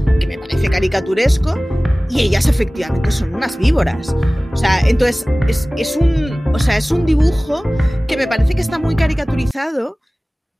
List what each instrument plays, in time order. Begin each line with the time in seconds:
0.07 fingered electric bass F1, clean electric guitar C4 E4 A4 C5, synth pluck C4 E4 F4 A4, marimba A4, kick
0.36 clean electric guitar C4 E4 A4 C5
0.51 fingered electric bass F1, synth pluck C4 E4 F4 A4, clean electric guitar C4 E4 A4 C5, marimba G4
0.66 clean electric guitar C4 E4 A4 C5, finger snap, kick
0.81 muted clean electric guitar stroke
0.96 synth pluck C4 E4 F4 A4, marimba A4, muted clean electric guitar stroke
1.11 clean electric guitar C4 E4 A4 C5
1.26 synth pluck C4 E4 F4 A4, muted clean electric guitar stroke, muted fingered electric bass stroke, kick
1.41 fingered electric bass F2, muted clean electric guitar stroke
1.55 clean electric guitar C4 E4 A4 C5, marimba C5
1.70 fingered electric bass F1, synth pluck C4 E4 F4 G4, clean electric guitar C4 E4 A4 C5
1.85 fingered electric bass F2, finger snap, muted clean electric guitar stroke, kick
2.00 muted clean electric guitar stroke
2.15 fingered electric bass F1, synth pluck C4 E4 F4 A4
2.30 fingered electric bass F1, muted clean electric guitar stroke
2.44 fingered electric bass E1, clean electric guitar A#3 E4 G4 C5, synth pluck C4 E4 G4 A#4, kick
2.74 clean electric guitar A#3 E4 G4 C5
2.89 fingered electric bass E1, clean electric guitar A#3 E4 G4 C5, synth pluck C4 E4 G4 A#4
3.04 fingered electric bass E1, clean electric guitar A#3 E4 G4 C5, finger snap, kick
3.19 muted clean electric guitar stroke
3.34 synth pluck C4 E4 G4 C5, muted clean electric guitar stroke
3.48 clean electric guitar A#3 E4 G4 C5, finger snap
3.63 synth pluck C4 E4 G4 A#4, muted fingered electric bass stroke, kick
3.78 fingered electric bass E2, muted clean electric guitar stroke
3.93 clean electric guitar A#3 E4 G4 C5
4.08 fingered electric bass E1, synth pluck C4 E4 G4 A#4, muted clean electric guitar stroke
4.23 fingered electric bass E2, finger snap, muted clean electric guitar stroke, kick
4.37 clean electric guitar A#3 E4 G4 C5
4.52 fingered electric bass E1, synth pluck C4 E4 G4 A#4, muted clean electric guitar stroke
4.67 fingered electric bass D#2, muted clean electric guitar stroke
4.82 fingered electric bass D2, clean electric guitar C4 F4 A4 C5, synth pluck C4 D4 F4 A4, marimba A4, kick
5.12 clean electric guitar C4 F4 A4 C5
5.27 fingered electric bass D2, synth pluck C4 D4 F4 G4, clean electric guitar C4 F4 A4 C5, marimba C5
5.42 fingered electric bass D2, clean electric guitar C4 F4 A4 C5, finger snap, kick
5.57 muted clean electric guitar stroke
5.71 synth pluck C4 D4 F4 C5, marimba D5, muted clean electric guitar stroke
5.86 clean electric guitar C4 F4 A4 C5, marimba C5
6.01 synth pluck C4 D4 F4 A4, muted clean electric guitar stroke, muted fingered electric bass stroke, kick
6.16 fingered electric bass D3, muted clean electric guitar stroke
6.31 clean electric guitar C4 F4 A4 C5
6.45 fingered electric bass D2, synth pluck C4 D4 F4 C5, clean electric guitar C4 F4 A4 C5
6.61 fingered electric bass D3, finger snap, muted clean electric guitar stroke, kick
6.75 muted clean electric guitar stroke
6.90 fingered electric bass A1, synth pluck C4 E4 G4 A4
7.05 fingered electric bass A#1, muted clean electric guitar stroke
7.20 fingered electric bass A1, clean electric guitar C4 E4 G4 C5, marimba A4, kick, closed hi-hat
7.50 clean electric guitar C4 E4 G4 C5, closed hi-hat
7.64 fingered electric bass A1, synth pluck C4 E4 G4 A4, clean electric guitar C4 E4 G4 C5, marimba C5
7.79 fingered electric bass A1, clean electric guitar C4 E4 G4 C5, finger snap, kick, closed hi-hat
7.94 muted clean electric guitar stroke
8.09 synth pluck C4 E4 G4 A4, marimba C5, muted clean electric guitar stroke, closed hi-hat
8.24 clean electric guitar C4 E4 G4 C5, marimba E5
8.39 synth pluck C4 E4 G4 C5, muted fingered electric bass stroke, kick, closed hi-hat
8.54 fingered electric bass A2, muted clean electric guitar stroke
8.68 clean electric guitar C4 E4 G4 C5, closed hi-hat
8.83 fingered electric bass A1, synth pluck C4 E4 G4 A4
8.98 fingered electric bass A2, finger snap, muted clean electric guitar stroke, kick, closed hi-hat
9.13 muted clean electric guitar stroke
9.28 fingered electric bass A1, clean electric guitar C4 E4 G4 C5, synth pluck C4 E4 G4 C5, closed hi-hat
9.43 fingered electric bass F#1, muted clean electric guitar stroke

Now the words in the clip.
que me parece caricaturesco, y ellas efectivamente son unas víboras. O sea, entonces es, es, un, o sea, es un dibujo que me parece que está muy caricaturizado,